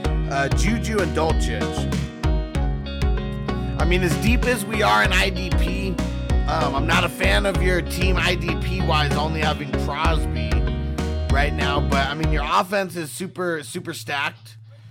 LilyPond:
<<
  \new Staff \with { instrumentName = "Clean electric guitar" } { \time 4/4 \key ees \minor \tempo 4 = 96 ees8 ees'8 bes4 ges'8 ees'8 bes8 ees'8 | des8 des'8 aes8 des'8 ges'8 des'8 aes8 ces'16 des'16 | r8 cis'8 b8 cis'8 fis'8 cis'8 b8 cis'8 | des8 des'8 aes8 des'8 ges'8 des'8 aes8 des'8 |
ees8 ees'8 bes8 ees'8 ges'8 ees'8 bes8 ees'8 | }
  \new Staff \with { instrumentName = "Synth pluck" } { \time 4/4 \key ees \minor <bes ees' ges'>8. <bes ees' ges'>8. <bes ees' ges'>8 r8 <bes ees' ges'>16 r8. <bes ees' ges'>16 r16 | <aes des' ges'>8. <aes des' ges'>8. <aes des' ges'>8 r8 <aes des' ges'>16 r8. <aes des' ges'>16 r16 | <b cis' dis'>8. <b cis' dis'>8. <b cis' dis'>8 r8 <b cis' dis'>16 r8. <b cis' dis'>16 r16 | <aes des' ges'>8. <aes des' ges'>8. <aes des' ges'>8 r8 <aes des' ges'>16 r8. <aes des' ges'>16 r16 |
<bes ees' ges'>8. <bes ees' ges'>8. <bes ees' ges'>8 r8 <bes ees' ges'>16 r8. <bes ees' ges'>16 r16 | }
  \new Staff \with { instrumentName = "Analog synth bass" } { \clef bass \time 4/4 \key ees \minor ees,8. des,8. ees,8 ees,8. des,8 r16 ees,16 r16 | des,8. bes,,8. ces,8 des,8. ees,8 r16 des,16 r16 | b,,8. bes,,8. b,,8 b,,8. bes,,8 r16 b,,16 r16 | des,8. bes,,8. ces,8 des,8. ees,8 r16 des,16 r16 |
ees,8. des,8. ees,8 ees,8. des,8 r16 ees,16 r16 | }
  \new DrumStaff \with { instrumentName = "Drums" } \drummode { \time 4/4 bd8. bd16 ss8 sn8 bd8 sn8 <ss sn>8 bd8 | bd8. bd16 ss4 bd8 sn16 bd16 <ss sn>4 | bd8. bd16 ss8 sn8 bd8 sn8 <ss sn>8 bd8 | bd8. bd16 ss4 r8 sn8 <ss sn>4 |
bd8. bd16 ss8 sn8 bd8 sn8 <ss sn>8 bd8 | }
>>